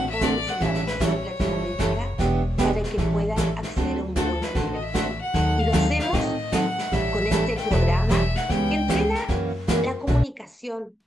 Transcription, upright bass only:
0, 0, Header, 1, 2, 480
1, 0, Start_track
1, 0, Tempo, 394477
1, 740, Time_signature, 4, 2, 24, 8
1, 12462, End_track
2, 0, Start_track
2, 0, Title_t, "Upright bass"
2, 0, Program_c, 0, 32
2, 0, Note_on_c, 0, 33, 83
2, 548, Note_off_c, 0, 33, 0
2, 738, Note_on_c, 0, 33, 85
2, 1506, Note_off_c, 0, 33, 0
2, 1700, Note_on_c, 0, 31, 82
2, 2107, Note_off_c, 0, 31, 0
2, 2179, Note_on_c, 0, 30, 78
2, 2587, Note_off_c, 0, 30, 0
2, 2663, Note_on_c, 0, 28, 84
2, 3429, Note_off_c, 0, 28, 0
2, 3622, Note_on_c, 0, 33, 86
2, 4388, Note_off_c, 0, 33, 0
2, 4583, Note_on_c, 0, 38, 91
2, 5348, Note_off_c, 0, 38, 0
2, 5538, Note_on_c, 0, 33, 79
2, 6305, Note_off_c, 0, 33, 0
2, 6499, Note_on_c, 0, 39, 87
2, 7266, Note_off_c, 0, 39, 0
2, 7460, Note_on_c, 0, 45, 85
2, 8227, Note_off_c, 0, 45, 0
2, 8417, Note_on_c, 0, 33, 91
2, 9186, Note_off_c, 0, 33, 0
2, 9379, Note_on_c, 0, 28, 87
2, 10148, Note_off_c, 0, 28, 0
2, 10340, Note_on_c, 0, 37, 90
2, 11109, Note_off_c, 0, 37, 0
2, 11302, Note_on_c, 0, 42, 81
2, 12071, Note_off_c, 0, 42, 0
2, 12263, Note_on_c, 0, 35, 87
2, 12462, Note_off_c, 0, 35, 0
2, 12462, End_track
0, 0, End_of_file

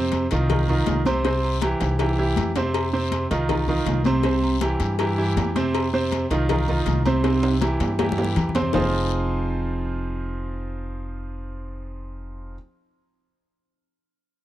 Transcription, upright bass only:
0, 0, Header, 1, 2, 480
1, 0, Start_track
1, 0, Key_signature, -4, "minor"
1, 0, Tempo, 374532
1, 1603, Time_signature, 4, 2, 24, 8
1, 18506, End_track
2, 0, Start_track
2, 0, Title_t, "Upright bass"
2, 0, Program_c, 0, 32
2, 0, Note_on_c, 0, 41, 93
2, 331, Note_off_c, 0, 41, 0
2, 410, Note_on_c, 0, 36, 103
2, 1076, Note_off_c, 0, 36, 0
2, 1122, Note_on_c, 0, 36, 87
2, 2246, Note_off_c, 0, 36, 0
2, 2323, Note_on_c, 0, 36, 91
2, 2992, Note_off_c, 0, 36, 0
2, 3040, Note_on_c, 0, 41, 90
2, 4165, Note_off_c, 0, 41, 0
2, 4241, Note_on_c, 0, 36, 93
2, 4911, Note_off_c, 0, 36, 0
2, 4955, Note_on_c, 0, 36, 90
2, 6083, Note_off_c, 0, 36, 0
2, 6152, Note_on_c, 0, 43, 92
2, 6826, Note_off_c, 0, 43, 0
2, 6876, Note_on_c, 0, 41, 89
2, 8004, Note_off_c, 0, 41, 0
2, 8082, Note_on_c, 0, 36, 100
2, 8753, Note_off_c, 0, 36, 0
2, 8798, Note_on_c, 0, 36, 91
2, 9926, Note_off_c, 0, 36, 0
2, 10000, Note_on_c, 0, 43, 100
2, 10671, Note_off_c, 0, 43, 0
2, 10718, Note_on_c, 0, 41, 92
2, 11145, Note_off_c, 0, 41, 0
2, 11206, Note_on_c, 0, 29, 92
2, 16075, Note_off_c, 0, 29, 0
2, 18506, End_track
0, 0, End_of_file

